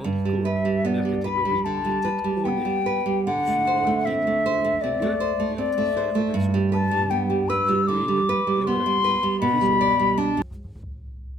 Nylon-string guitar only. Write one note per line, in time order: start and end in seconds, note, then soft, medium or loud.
0.04 1.62 G2 medium
0.25 0.58 G3 soft
0.45 0.78 B4 soft
0.65 0.98 G3 soft
0.85 1.17 B3 medium
1.05 1.38 G3 soft
1.24 1.57 B4 medium
1.45 1.78 G3 soft
1.66 1.98 D3 medium
1.85 2.17 G3 soft
2.04 2.37 B4 medium
2.24 2.57 G3 soft
2.45 2.78 B3 soft
2.65 2.98 G3 soft
2.86 3.19 B4 medium
3.06 3.27 G3 medium
3.27 4.77 D3 medium
3.48 3.79 A3 soft
3.67 3.99 C5 medium
3.87 4.18 A3 medium
4.07 4.37 C4 medium
4.27 4.56 A3 medium
4.46 4.75 C5 medium
4.65 4.93 A3 soft
4.84 5.12 C4 soft
5.02 5.32 A3 medium
5.20 5.50 C5 medium
5.40 5.70 A3 medium
5.58 5.89 C4 soft
5.78 6.08 A3 soft
5.97 6.27 C5 medium
6.15 6.34 A3 medium
6.34 7.84 G2 medium
6.54 6.84 G3 medium
6.72 7.03 B4 medium
6.91 7.22 G3 medium
7.11 7.42 B3 medium
7.30 7.61 G3 soft
7.50 7.81 B4 medium
7.68 8.00 G3 medium
7.89 8.20 D3 soft
8.08 8.39 G3 medium
8.29 8.59 B4 medium
8.47 8.77 G3 soft
8.67 8.97 B3 medium
8.86 9.15 G3 medium
9.04 9.34 B4 medium
9.23 9.42 G3 medium
9.42 10.42 B2 medium
9.61 9.91 G3 medium
9.81 10.11 D5 medium
10.00 10.29 G3 medium
10.18 10.42 D4 medium
10.37 10.42 G3 medium